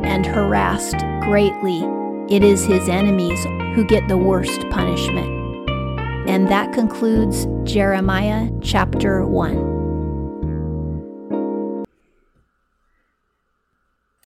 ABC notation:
X:1
M:4/4
L:1/16
Q:"Swing 16ths" 1/4=101
K:Ebmix
V:1 name="Clean electric guitar"
A2 F4 G2 A6 z2 | B2 e2 e2 c2 B2 B4 c2 | =d2 c4 d2 B6 z2 | z16 |
z16 |]
V:2 name="Synth keys"
[A,DEFB]12 [A,DEFB]4 | [G,CEFB]12 [G,C=DFB]4 | [G,C=DFB]8- [G,CDFB]2 [G,CDFB] [G,CDF=a]4- [G,CDFa] | [A,CEFB]12 [A,CEFB]4 |
[A,DEFB]12 [A,DEFB]4 |]
V:3 name="Fretless electric bass" clef=bass
E,,4 D,,2 E,,4 z6 | F,,4 E,,2 F,,4 C,,4 z2 | C,,4 B,,,2 C,,4 z6 | B,,,4 A,,,2 B,,,4 F,,,6 |
E,,4 D,,2 E,,4 z6 |]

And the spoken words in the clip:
and harassed greatly, it is his enemies who get the worst punishment. And that concludes Jeremiah chapter 1.